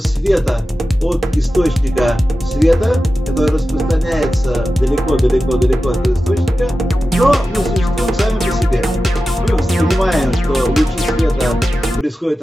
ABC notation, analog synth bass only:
X:1
M:4/4
L:1/16
Q:1/4=140
K:none
V:1 name="Analog synth bass" clef=bass
z F,,, F,,, F,,, z _E,,, E,,, E,,, z F,,, F,,, F,,, z F,,, F,,, F,,, | z F,,, F,,, F,,, z F,,, F,,, F,,, z F,, F,, F,, z F,,, F,,, F,,, | z F,,, F,,, F,,, z _E,,, E,,, E,,, z F,,, F,,, F,,, z F,,, F,,, F,,, | z F,,, F,,, F,,, z F,,, F,,, F,,, z F,, F,, F,, z F,,, F,,, F,,, |
z F,,, F,,, F,,, z _E,,, E,,, E,,, z F,,, F,,, F,,, z F,,, F,,, F,,, | z F,,, F,,, F,,, z F,,, F,,, F,,, z F,, F,, F,, z F,,, F,,, F,,, | z F,,, F,,, F,,, z _E,,, E,,, E,,, z F,,, F,,, F,,, z F,,, F,,, F,,, |]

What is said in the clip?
света от источника света, который распространяется далеко-далеко-далеко от источника, но мы существуем сами по себе. Мы понимаем, что лучи света происходят